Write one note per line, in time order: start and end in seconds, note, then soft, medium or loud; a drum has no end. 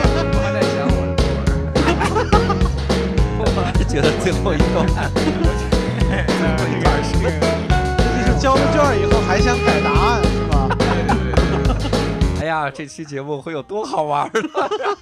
0.00 2.05 C#4 medium
0.04 0.28 G#1 loud
0.04 0.27 E2 medium
0.04 0.36 E3 loud
0.04 0.36 C#4 medium
0.04 0.36 G#4 loud
0.04 kick loud
0.04 snare loud
0.04 closed hi-hat medium
0.04 muted conga soft
0.32 0.80 G#2 medium
0.32 kick medium
0.32 closed hi-hat medium
0.32 muted conga soft
0.61 0.93 E3 medium
0.61 0.93 C#4 medium
0.61 0.93 G#4 loud
0.61 snare loud
0.61 closed hi-hat medium
0.61 high conga medium
0.89 1.13 E2 medium
0.89 1.12 F#2 medium
0.89 kick medium
0.89 closed hi-hat medium
1.18 1.42 C#2 medium
1.18 1.34 E3 medium
1.18 1.34 C#4 medium
1.18 1.35 G#4 medium
1.18 kick medium
1.18 snare loud
1.18 closed hi-hat medium
1.46 1.71 D#2 medium
1.46 1.63 E3 medium
1.46 1.63 C#4 medium
1.46 1.63 G#4 medium
1.46 kick medium
1.46 closed hi-hat medium
1.46 muted conga soft
1.75 1.99 C#2 medium
1.75 1.98 G#2 medium
1.75 2.08 E3 medium
1.75 2.07 C#4 medium
1.75 2.08 G#4 loud
1.75 snare loud
1.75 closed hi-hat medium
1.75 high conga soft
1.90 high conga soft
2.03 2.28 E1 medium
2.03 2.26 E2 medium
2.03 closed hi-hat medium
2.03 high conga medium
2.32 2.56 F#1 loud
2.32 2.55 F#2 medium
2.32 2.65 F#3 loud
2.32 2.65 E4 loud
2.32 2.65 A#4 loud
2.32 kick loud
2.32 snare loud
2.32 closed hi-hat medium
2.32 muted conga soft
2.61 3.08 C#2 medium
2.61 kick medium
2.61 closed hi-hat medium
2.61 muted conga medium
2.76 snare soft
2.89 3.21 F#3 medium
2.89 3.21 E4 medium
2.89 3.21 A#4 loud
2.89 snare loud
2.89 closed hi-hat medium
2.89 high conga medium
3.18 3.41 A#1 loud
3.18 3.40 G#2 medium
3.18 kick medium
3.18 closed hi-hat medium
3.18 low conga medium
3.46 3.70 F#1 medium
3.46 3.62 F#3 medium
3.46 3.62 E4 medium
3.46 3.62 A#4 medium
3.46 kick medium
3.46 snare loud
3.46 closed hi-hat loud
3.74 4.03 G#1 medium
3.74 3.89 C#5 medium
3.74 3.88 A#5 medium
3.74 kick medium
3.74 closed hi-hat medium
3.74 muted conga soft
3.74 low conga medium
3.89 4.03 A#4 medium
3.89 4.02 F#5 medium
4.03 4.26 F#1 medium
4.03 4.26 A#2 medium
4.03 4.17 G#4 medium
4.03 4.16 E5 medium
4.03 snare loud
4.03 closed hi-hat medium
4.03 high conga soft
4.17 4.45 F#4 medium
4.17 4.44 D#5 medium
4.17 high conga medium
4.32 4.55 A#1 medium
4.32 4.54 F#2 medium
4.32 closed hi-hat medium
4.32 high conga medium
4.46 4.73 E4 medium
4.46 4.73 C#5 medium
4.59 4.83 B1 loud
4.59 4.82 B2 medium
4.59 4.91 F#3 loud
4.59 4.91 D#4 loud
4.59 4.91 B4 loud
4.59 kick loud
4.59 snare loud
4.59 closed hi-hat medium
4.59 muted conga soft
4.88 5.35 F#1 medium
4.88 kick medium
4.88 closed hi-hat medium
4.88 muted conga medium
5.03 closed hi-hat soft
5.16 5.48 F#3 medium
5.16 5.48 D#4 medium
5.16 5.48 F#4 medium
5.16 snare loud
5.16 closed hi-hat medium
5.16 high conga medium
5.44 5.68 B1 medium
5.44 5.67 G#2 medium
5.44 kick medium
5.44 closed hi-hat medium
5.58 closed hi-hat soft
5.72 5.89 F#3 medium
5.72 5.89 D#4 medium
5.72 5.89 B4 loud
5.72 kick medium
5.72 snare loud
5.72 closed hi-hat loud
5.88 5.99 B2 medium
6.00 6.13 C#2 medium
6.00 6.17 F#3 medium
6.00 6.17 D#4 medium
6.00 6.17 B4 medium
6.00 kick medium
6.00 closed hi-hat medium
6.16 6.27 B1 medium
6.28 6.52 F#2 medium
6.28 6.61 F#3 medium
6.28 6.61 D#4 medium
6.28 6.61 B4 medium
6.28 muted fingered electric bass stroke soft
6.28 snare loud
6.28 closed hi-hat medium
6.28 high conga soft
6.44 6.56 B1 medium
6.44 high conga medium
6.56 6.79 D#2 medium
6.56 6.82 B2 medium
6.56 closed hi-hat medium
6.56 high conga medium
6.85 7.09 A1 loud
6.85 7.08 A2 medium
6.85 7.17 E3 loud
6.85 7.18 C#4 loud
6.85 7.18 A4 loud
6.85 kick loud
6.85 snare loud
6.85 closed hi-hat medium
6.85 muted conga soft
7.13 7.61 E2 medium
7.13 kick medium
7.13 closed hi-hat medium
7.13 muted conga soft
7.28 closed hi-hat soft
7.42 7.74 E3 medium
7.42 7.74 C#4 medium
7.42 7.55 E4 medium
7.42 7.74 A4 medium
7.42 snare loud
7.42 closed hi-hat medium
7.42 high conga medium
7.69 7.94 C#2 medium
7.69 7.92 F#2 medium
7.69 8.51 F#4 medium
7.69 kick medium
7.69 closed hi-hat medium
7.69 low conga medium
7.85 closed hi-hat soft
7.98 8.22 A1 medium
7.98 8.14 E3 medium
7.98 8.15 C#4 medium
7.98 8.15 A4 medium
7.98 kick loud
7.98 snare loud
7.98 closed hi-hat medium
8.26 8.50 B1 medium
8.26 8.43 E3 medium
8.26 8.43 C#4 medium
8.26 8.43 A4 medium
8.26 kick medium
8.26 closed hi-hat medium
8.26 low conga medium
8.54 8.79 A1 medium
8.54 8.77 G#2 medium
8.54 8.87 E3 medium
8.54 8.87 C#4 medium
8.54 8.86 E4 medium
8.54 8.87 A4 medium
8.54 snare loud
8.54 closed hi-hat medium
8.54 high conga medium
8.69 high conga medium
8.82 9.07 F#1 medium
8.82 9.05 E2 medium
8.82 11.09 G#4 loud
8.82 closed hi-hat medium
8.82 high conga medium
9.10 9.35 G#1 loud
9.10 9.33 G#2 medium
9.10 9.43 F#3 loud
9.10 9.43 C4 medium
9.10 9.43 G#4 loud
9.10 kick loud
9.10 snare loud
9.10 closed hi-hat medium
9.39 9.86 D#2 medium
9.39 kick medium
9.39 closed hi-hat medium
9.39 muted conga medium
9.53 snare soft
9.53 closed hi-hat soft
9.67 9.99 F#3 medium
9.67 9.99 C4 medium
9.67 10.00 G#4 loud
9.67 snare loud
9.67 closed hi-hat medium
9.67 high conga medium
9.95 10.19 C2 medium
9.95 10.18 F#2 medium
9.95 kick medium
9.95 closed hi-hat medium
10.23 10.48 G#1 medium
10.23 10.40 F#3 medium
10.23 10.40 C4 medium
10.23 10.40 G#4 loud
10.23 kick medium
10.23 snare loud
10.23 closed hi-hat loud
10.51 10.76 A1 medium
10.51 10.68 F#3 medium
10.51 10.68 C4 medium
10.51 10.68 G#4 medium
10.51 kick medium
10.51 closed hi-hat medium
10.51 muted conga soft
10.80 11.04 G#1 medium
10.80 11.03 G#2 medium
10.80 11.12 F#3 medium
10.80 11.13 C4 medium
10.80 11.13 G#4 loud
10.80 snare loud
10.80 closed hi-hat medium
10.80 high conga medium
10.94 high conga medium
11.08 11.33 C2 medium
11.08 11.31 D#2 medium
11.08 closed hi-hat medium
11.08 high conga medium
11.37 11.61 C#2 medium
11.37 11.60 E2 medium
11.37 11.69 E3 loud
11.37 11.69 C#4 loud
11.37 11.69 G#4 loud
11.37 kick loud
11.37 snare loud
11.37 closed hi-hat medium
11.37 muted conga soft
11.65 12.12 G#1 medium
11.65 kick medium
11.65 closed hi-hat medium
11.65 muted conga soft
11.79 snare soft
11.79 closed hi-hat soft
11.93 12.25 E3 medium
11.93 12.25 C#4 medium
11.93 12.26 G#4 loud
11.93 snare loud
11.93 closed hi-hat medium
11.93 high conga medium
12.21 12.43 E2 medium
12.21 12.43 F#2 medium
12.21 kick medium
12.21 closed hi-hat medium
12.21 low conga medium
12.35 closed hi-hat soft